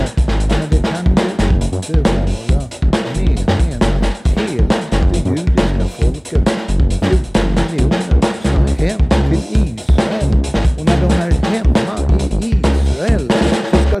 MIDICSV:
0, 0, Header, 1, 3, 480
1, 0, Start_track
1, 0, Tempo, 441176
1, 791, Time_signature, 4, 2, 24, 8
1, 15173, End_track
2, 0, Start_track
2, 0, Title_t, "Detuned saw bass"
2, 0, Program_c, 0, 39
2, 190, Note_on_c, 0, 32, 43
2, 285, Note_off_c, 0, 32, 0
2, 307, Note_on_c, 0, 32, 89
2, 612, Note_off_c, 0, 32, 0
2, 784, Note_on_c, 0, 30, 98
2, 873, Note_off_c, 0, 30, 0
2, 1152, Note_on_c, 0, 30, 90
2, 1235, Note_off_c, 0, 30, 0
2, 1511, Note_on_c, 0, 30, 98
2, 1814, Note_off_c, 0, 30, 0
2, 1871, Note_on_c, 0, 42, 94
2, 1954, Note_off_c, 0, 42, 0
2, 2111, Note_on_c, 0, 30, 42
2, 2206, Note_off_c, 0, 30, 0
2, 2229, Note_on_c, 0, 30, 88
2, 2533, Note_off_c, 0, 30, 0
2, 2710, Note_on_c, 0, 30, 103
2, 2796, Note_off_c, 0, 30, 0
2, 3071, Note_on_c, 0, 30, 89
2, 3154, Note_off_c, 0, 30, 0
2, 3430, Note_on_c, 0, 30, 100
2, 3733, Note_off_c, 0, 30, 0
2, 3792, Note_on_c, 0, 42, 97
2, 3875, Note_off_c, 0, 42, 0
2, 4032, Note_on_c, 0, 30, 44
2, 4127, Note_off_c, 0, 30, 0
2, 4150, Note_on_c, 0, 30, 87
2, 4454, Note_off_c, 0, 30, 0
2, 4629, Note_on_c, 0, 30, 102
2, 4715, Note_off_c, 0, 30, 0
2, 4994, Note_on_c, 0, 30, 85
2, 5076, Note_off_c, 0, 30, 0
2, 5350, Note_on_c, 0, 30, 103
2, 5654, Note_off_c, 0, 30, 0
2, 5714, Note_on_c, 0, 42, 96
2, 5796, Note_off_c, 0, 42, 0
2, 5954, Note_on_c, 0, 30, 43
2, 6048, Note_off_c, 0, 30, 0
2, 6074, Note_on_c, 0, 30, 90
2, 6375, Note_off_c, 0, 30, 0
2, 6546, Note_on_c, 0, 30, 101
2, 6634, Note_off_c, 0, 30, 0
2, 6912, Note_on_c, 0, 30, 88
2, 6995, Note_off_c, 0, 30, 0
2, 7271, Note_on_c, 0, 30, 100
2, 7574, Note_off_c, 0, 30, 0
2, 7634, Note_on_c, 0, 42, 99
2, 7716, Note_off_c, 0, 42, 0
2, 7875, Note_on_c, 0, 30, 43
2, 7968, Note_off_c, 0, 30, 0
2, 7994, Note_on_c, 0, 30, 89
2, 8296, Note_off_c, 0, 30, 0
2, 8475, Note_on_c, 0, 37, 98
2, 8558, Note_off_c, 0, 37, 0
2, 8826, Note_on_c, 0, 37, 90
2, 8911, Note_off_c, 0, 37, 0
2, 9191, Note_on_c, 0, 37, 100
2, 9494, Note_off_c, 0, 37, 0
2, 9553, Note_on_c, 0, 32, 98
2, 9635, Note_off_c, 0, 32, 0
2, 9786, Note_on_c, 0, 37, 44
2, 9884, Note_off_c, 0, 37, 0
2, 9912, Note_on_c, 0, 37, 86
2, 10215, Note_off_c, 0, 37, 0
2, 10392, Note_on_c, 0, 37, 98
2, 10477, Note_off_c, 0, 37, 0
2, 10757, Note_on_c, 0, 37, 92
2, 10837, Note_off_c, 0, 37, 0
2, 11110, Note_on_c, 0, 37, 99
2, 11414, Note_off_c, 0, 37, 0
2, 11473, Note_on_c, 0, 32, 96
2, 11555, Note_off_c, 0, 32, 0
2, 11712, Note_on_c, 0, 37, 43
2, 11807, Note_off_c, 0, 37, 0
2, 11830, Note_on_c, 0, 37, 87
2, 12134, Note_off_c, 0, 37, 0
2, 12306, Note_on_c, 0, 37, 102
2, 12394, Note_off_c, 0, 37, 0
2, 12671, Note_on_c, 0, 37, 90
2, 12754, Note_off_c, 0, 37, 0
2, 13029, Note_on_c, 0, 37, 99
2, 13333, Note_off_c, 0, 37, 0
2, 13391, Note_on_c, 0, 32, 94
2, 13474, Note_off_c, 0, 32, 0
2, 13626, Note_on_c, 0, 37, 44
2, 13723, Note_off_c, 0, 37, 0
2, 13748, Note_on_c, 0, 37, 88
2, 14053, Note_off_c, 0, 37, 0
2, 14240, Note_on_c, 0, 37, 100
2, 14320, Note_off_c, 0, 37, 0
2, 14592, Note_on_c, 0, 37, 90
2, 14675, Note_off_c, 0, 37, 0
2, 14950, Note_on_c, 0, 37, 99
2, 15173, Note_off_c, 0, 37, 0
2, 15173, End_track
3, 0, Start_track
3, 0, Title_t, "Drums"
3, 65, Note_on_c, 9, 42, 61
3, 174, Note_off_c, 9, 42, 0
3, 190, Note_on_c, 9, 36, 109
3, 195, Note_on_c, 9, 42, 81
3, 299, Note_off_c, 9, 36, 0
3, 303, Note_off_c, 9, 42, 0
3, 305, Note_on_c, 9, 38, 48
3, 414, Note_off_c, 9, 38, 0
3, 436, Note_on_c, 9, 42, 61
3, 539, Note_off_c, 9, 42, 0
3, 539, Note_on_c, 9, 42, 72
3, 552, Note_on_c, 9, 38, 50
3, 648, Note_off_c, 9, 42, 0
3, 661, Note_off_c, 9, 38, 0
3, 672, Note_on_c, 9, 42, 44
3, 781, Note_off_c, 9, 42, 0
3, 783, Note_on_c, 9, 36, 109
3, 787, Note_on_c, 9, 42, 84
3, 892, Note_off_c, 9, 36, 0
3, 895, Note_off_c, 9, 42, 0
3, 912, Note_on_c, 9, 38, 53
3, 1021, Note_off_c, 9, 38, 0
3, 1031, Note_on_c, 9, 42, 71
3, 1140, Note_off_c, 9, 42, 0
3, 1153, Note_on_c, 9, 36, 110
3, 1262, Note_off_c, 9, 36, 0
3, 1272, Note_on_c, 9, 38, 119
3, 1274, Note_on_c, 9, 42, 89
3, 1381, Note_off_c, 9, 38, 0
3, 1382, Note_off_c, 9, 42, 0
3, 1396, Note_on_c, 9, 42, 46
3, 1505, Note_off_c, 9, 42, 0
3, 1509, Note_on_c, 9, 38, 56
3, 1510, Note_on_c, 9, 42, 63
3, 1618, Note_off_c, 9, 38, 0
3, 1619, Note_off_c, 9, 42, 0
3, 1636, Note_on_c, 9, 36, 90
3, 1745, Note_off_c, 9, 36, 0
3, 1752, Note_on_c, 9, 42, 93
3, 1861, Note_off_c, 9, 42, 0
3, 1877, Note_on_c, 9, 42, 46
3, 1984, Note_off_c, 9, 42, 0
3, 1984, Note_on_c, 9, 42, 64
3, 2093, Note_off_c, 9, 42, 0
3, 2111, Note_on_c, 9, 36, 96
3, 2220, Note_off_c, 9, 36, 0
3, 2229, Note_on_c, 9, 42, 96
3, 2231, Note_on_c, 9, 38, 120
3, 2338, Note_off_c, 9, 42, 0
3, 2340, Note_off_c, 9, 38, 0
3, 2468, Note_on_c, 9, 46, 77
3, 2576, Note_off_c, 9, 46, 0
3, 2707, Note_on_c, 9, 42, 83
3, 2710, Note_on_c, 9, 36, 115
3, 2816, Note_off_c, 9, 42, 0
3, 2819, Note_off_c, 9, 36, 0
3, 2829, Note_on_c, 9, 42, 44
3, 2938, Note_off_c, 9, 42, 0
3, 2951, Note_on_c, 9, 42, 74
3, 3059, Note_off_c, 9, 42, 0
3, 3072, Note_on_c, 9, 36, 98
3, 3181, Note_off_c, 9, 36, 0
3, 3188, Note_on_c, 9, 38, 122
3, 3194, Note_on_c, 9, 42, 87
3, 3297, Note_off_c, 9, 38, 0
3, 3303, Note_off_c, 9, 42, 0
3, 3314, Note_on_c, 9, 38, 37
3, 3420, Note_on_c, 9, 42, 66
3, 3423, Note_off_c, 9, 38, 0
3, 3529, Note_off_c, 9, 42, 0
3, 3554, Note_on_c, 9, 36, 99
3, 3663, Note_off_c, 9, 36, 0
3, 3663, Note_on_c, 9, 42, 92
3, 3771, Note_off_c, 9, 42, 0
3, 3784, Note_on_c, 9, 38, 61
3, 3893, Note_off_c, 9, 38, 0
3, 3912, Note_on_c, 9, 36, 102
3, 3915, Note_on_c, 9, 42, 66
3, 4020, Note_off_c, 9, 36, 0
3, 4024, Note_off_c, 9, 42, 0
3, 4036, Note_on_c, 9, 42, 45
3, 4145, Note_off_c, 9, 42, 0
3, 4147, Note_on_c, 9, 38, 121
3, 4152, Note_on_c, 9, 42, 92
3, 4256, Note_off_c, 9, 38, 0
3, 4261, Note_off_c, 9, 42, 0
3, 4376, Note_on_c, 9, 38, 52
3, 4387, Note_on_c, 9, 42, 65
3, 4485, Note_off_c, 9, 38, 0
3, 4496, Note_off_c, 9, 42, 0
3, 4511, Note_on_c, 9, 42, 42
3, 4620, Note_off_c, 9, 42, 0
3, 4627, Note_on_c, 9, 42, 82
3, 4629, Note_on_c, 9, 36, 113
3, 4735, Note_off_c, 9, 42, 0
3, 4738, Note_off_c, 9, 36, 0
3, 4750, Note_on_c, 9, 38, 48
3, 4859, Note_off_c, 9, 38, 0
3, 4867, Note_on_c, 9, 42, 69
3, 4976, Note_off_c, 9, 42, 0
3, 4993, Note_on_c, 9, 36, 95
3, 5102, Note_off_c, 9, 36, 0
3, 5116, Note_on_c, 9, 38, 124
3, 5117, Note_on_c, 9, 42, 87
3, 5225, Note_off_c, 9, 38, 0
3, 5225, Note_off_c, 9, 42, 0
3, 5234, Note_on_c, 9, 42, 46
3, 5343, Note_off_c, 9, 42, 0
3, 5348, Note_on_c, 9, 42, 70
3, 5355, Note_on_c, 9, 38, 53
3, 5457, Note_off_c, 9, 42, 0
3, 5464, Note_off_c, 9, 38, 0
3, 5468, Note_on_c, 9, 36, 105
3, 5577, Note_off_c, 9, 36, 0
3, 5589, Note_on_c, 9, 42, 99
3, 5697, Note_off_c, 9, 42, 0
3, 5714, Note_on_c, 9, 42, 43
3, 5823, Note_off_c, 9, 42, 0
3, 5838, Note_on_c, 9, 42, 71
3, 5947, Note_off_c, 9, 42, 0
3, 5954, Note_on_c, 9, 36, 98
3, 6063, Note_off_c, 9, 36, 0
3, 6064, Note_on_c, 9, 42, 97
3, 6067, Note_on_c, 9, 38, 127
3, 6173, Note_off_c, 9, 42, 0
3, 6176, Note_off_c, 9, 38, 0
3, 6308, Note_on_c, 9, 46, 73
3, 6417, Note_off_c, 9, 46, 0
3, 6546, Note_on_c, 9, 36, 107
3, 6554, Note_on_c, 9, 42, 93
3, 6655, Note_off_c, 9, 36, 0
3, 6663, Note_off_c, 9, 42, 0
3, 6681, Note_on_c, 9, 42, 45
3, 6790, Note_off_c, 9, 42, 0
3, 6800, Note_on_c, 9, 42, 63
3, 6908, Note_off_c, 9, 42, 0
3, 6913, Note_on_c, 9, 36, 91
3, 7021, Note_off_c, 9, 36, 0
3, 7031, Note_on_c, 9, 42, 95
3, 7034, Note_on_c, 9, 38, 118
3, 7140, Note_off_c, 9, 42, 0
3, 7143, Note_off_c, 9, 38, 0
3, 7148, Note_on_c, 9, 38, 39
3, 7257, Note_off_c, 9, 38, 0
3, 7272, Note_on_c, 9, 42, 73
3, 7380, Note_off_c, 9, 42, 0
3, 7395, Note_on_c, 9, 36, 102
3, 7504, Note_off_c, 9, 36, 0
3, 7511, Note_on_c, 9, 42, 93
3, 7619, Note_off_c, 9, 42, 0
3, 7639, Note_on_c, 9, 38, 52
3, 7748, Note_off_c, 9, 38, 0
3, 7751, Note_on_c, 9, 42, 72
3, 7753, Note_on_c, 9, 36, 97
3, 7860, Note_off_c, 9, 42, 0
3, 7862, Note_off_c, 9, 36, 0
3, 7873, Note_on_c, 9, 42, 44
3, 7982, Note_off_c, 9, 42, 0
3, 7991, Note_on_c, 9, 42, 93
3, 7996, Note_on_c, 9, 38, 123
3, 8100, Note_off_c, 9, 42, 0
3, 8105, Note_off_c, 9, 38, 0
3, 8230, Note_on_c, 9, 42, 72
3, 8232, Note_on_c, 9, 38, 57
3, 8339, Note_off_c, 9, 42, 0
3, 8341, Note_off_c, 9, 38, 0
3, 8360, Note_on_c, 9, 42, 42
3, 8466, Note_off_c, 9, 42, 0
3, 8466, Note_on_c, 9, 42, 95
3, 8476, Note_on_c, 9, 36, 97
3, 8575, Note_off_c, 9, 42, 0
3, 8585, Note_off_c, 9, 36, 0
3, 8607, Note_on_c, 9, 38, 56
3, 8710, Note_on_c, 9, 42, 68
3, 8716, Note_off_c, 9, 38, 0
3, 8819, Note_off_c, 9, 42, 0
3, 8826, Note_on_c, 9, 36, 103
3, 8934, Note_off_c, 9, 36, 0
3, 8943, Note_on_c, 9, 42, 96
3, 8949, Note_on_c, 9, 38, 121
3, 9052, Note_off_c, 9, 42, 0
3, 9058, Note_off_c, 9, 38, 0
3, 9071, Note_on_c, 9, 42, 44
3, 9180, Note_off_c, 9, 42, 0
3, 9188, Note_on_c, 9, 38, 49
3, 9188, Note_on_c, 9, 42, 64
3, 9297, Note_off_c, 9, 38, 0
3, 9297, Note_off_c, 9, 42, 0
3, 9315, Note_on_c, 9, 36, 99
3, 9424, Note_off_c, 9, 36, 0
3, 9434, Note_on_c, 9, 42, 85
3, 9543, Note_off_c, 9, 42, 0
3, 9557, Note_on_c, 9, 42, 46
3, 9666, Note_off_c, 9, 42, 0
3, 9674, Note_on_c, 9, 42, 67
3, 9782, Note_off_c, 9, 42, 0
3, 9787, Note_on_c, 9, 36, 89
3, 9895, Note_off_c, 9, 36, 0
3, 9907, Note_on_c, 9, 42, 80
3, 9912, Note_on_c, 9, 38, 113
3, 10016, Note_off_c, 9, 42, 0
3, 10020, Note_off_c, 9, 38, 0
3, 10156, Note_on_c, 9, 46, 76
3, 10265, Note_off_c, 9, 46, 0
3, 10389, Note_on_c, 9, 42, 95
3, 10392, Note_on_c, 9, 36, 113
3, 10498, Note_off_c, 9, 42, 0
3, 10501, Note_off_c, 9, 36, 0
3, 10514, Note_on_c, 9, 42, 42
3, 10623, Note_off_c, 9, 42, 0
3, 10635, Note_on_c, 9, 42, 72
3, 10744, Note_off_c, 9, 42, 0
3, 10758, Note_on_c, 9, 36, 106
3, 10861, Note_on_c, 9, 38, 115
3, 10865, Note_on_c, 9, 42, 85
3, 10867, Note_off_c, 9, 36, 0
3, 10970, Note_off_c, 9, 38, 0
3, 10974, Note_off_c, 9, 42, 0
3, 10995, Note_on_c, 9, 38, 40
3, 11103, Note_on_c, 9, 42, 67
3, 11104, Note_off_c, 9, 38, 0
3, 11212, Note_off_c, 9, 42, 0
3, 11234, Note_on_c, 9, 36, 101
3, 11343, Note_off_c, 9, 36, 0
3, 11358, Note_on_c, 9, 42, 91
3, 11466, Note_off_c, 9, 42, 0
3, 11469, Note_on_c, 9, 38, 54
3, 11577, Note_off_c, 9, 38, 0
3, 11583, Note_on_c, 9, 42, 75
3, 11584, Note_on_c, 9, 36, 104
3, 11692, Note_off_c, 9, 42, 0
3, 11693, Note_off_c, 9, 36, 0
3, 11729, Note_on_c, 9, 42, 41
3, 11829, Note_off_c, 9, 42, 0
3, 11829, Note_on_c, 9, 42, 98
3, 11832, Note_on_c, 9, 38, 118
3, 11937, Note_off_c, 9, 42, 0
3, 11941, Note_off_c, 9, 38, 0
3, 12072, Note_on_c, 9, 42, 66
3, 12074, Note_on_c, 9, 38, 51
3, 12181, Note_off_c, 9, 42, 0
3, 12183, Note_off_c, 9, 38, 0
3, 12193, Note_on_c, 9, 42, 45
3, 12302, Note_off_c, 9, 42, 0
3, 12306, Note_on_c, 9, 36, 106
3, 12310, Note_on_c, 9, 42, 88
3, 12414, Note_off_c, 9, 36, 0
3, 12419, Note_off_c, 9, 42, 0
3, 12436, Note_on_c, 9, 38, 55
3, 12544, Note_off_c, 9, 38, 0
3, 12554, Note_on_c, 9, 42, 67
3, 12663, Note_off_c, 9, 42, 0
3, 12671, Note_on_c, 9, 36, 91
3, 12780, Note_off_c, 9, 36, 0
3, 12787, Note_on_c, 9, 38, 125
3, 12788, Note_on_c, 9, 42, 94
3, 12896, Note_off_c, 9, 38, 0
3, 12897, Note_off_c, 9, 42, 0
3, 12911, Note_on_c, 9, 42, 43
3, 13020, Note_off_c, 9, 42, 0
3, 13020, Note_on_c, 9, 42, 63
3, 13129, Note_off_c, 9, 42, 0
3, 13155, Note_on_c, 9, 36, 104
3, 13264, Note_off_c, 9, 36, 0
3, 13266, Note_on_c, 9, 42, 95
3, 13375, Note_off_c, 9, 42, 0
3, 13390, Note_on_c, 9, 42, 44
3, 13499, Note_off_c, 9, 42, 0
3, 13509, Note_on_c, 9, 42, 65
3, 13617, Note_off_c, 9, 42, 0
3, 13625, Note_on_c, 9, 36, 81
3, 13734, Note_off_c, 9, 36, 0
3, 13748, Note_on_c, 9, 42, 83
3, 13753, Note_on_c, 9, 38, 104
3, 13857, Note_off_c, 9, 42, 0
3, 13862, Note_off_c, 9, 38, 0
3, 13868, Note_on_c, 9, 42, 38
3, 13977, Note_off_c, 9, 42, 0
3, 13990, Note_on_c, 9, 46, 77
3, 14099, Note_off_c, 9, 46, 0
3, 14226, Note_on_c, 9, 42, 90
3, 14240, Note_on_c, 9, 36, 117
3, 14334, Note_off_c, 9, 42, 0
3, 14344, Note_on_c, 9, 42, 43
3, 14349, Note_off_c, 9, 36, 0
3, 14453, Note_off_c, 9, 42, 0
3, 14468, Note_on_c, 9, 38, 97
3, 14472, Note_on_c, 9, 42, 63
3, 14522, Note_off_c, 9, 38, 0
3, 14522, Note_on_c, 9, 38, 91
3, 14534, Note_off_c, 9, 42, 0
3, 14534, Note_on_c, 9, 42, 65
3, 14588, Note_off_c, 9, 38, 0
3, 14588, Note_on_c, 9, 38, 93
3, 14600, Note_off_c, 9, 42, 0
3, 14600, Note_on_c, 9, 42, 74
3, 14643, Note_off_c, 9, 42, 0
3, 14643, Note_on_c, 9, 42, 71
3, 14644, Note_off_c, 9, 38, 0
3, 14644, Note_on_c, 9, 38, 90
3, 14709, Note_off_c, 9, 38, 0
3, 14709, Note_on_c, 9, 38, 110
3, 14717, Note_off_c, 9, 42, 0
3, 14717, Note_on_c, 9, 42, 89
3, 14818, Note_off_c, 9, 38, 0
3, 14825, Note_off_c, 9, 42, 0
3, 14831, Note_on_c, 9, 38, 35
3, 14940, Note_off_c, 9, 38, 0
3, 14942, Note_on_c, 9, 38, 112
3, 14942, Note_on_c, 9, 42, 78
3, 15050, Note_off_c, 9, 38, 0
3, 15050, Note_off_c, 9, 42, 0
3, 15076, Note_on_c, 9, 38, 32
3, 15173, Note_off_c, 9, 38, 0
3, 15173, End_track
0, 0, End_of_file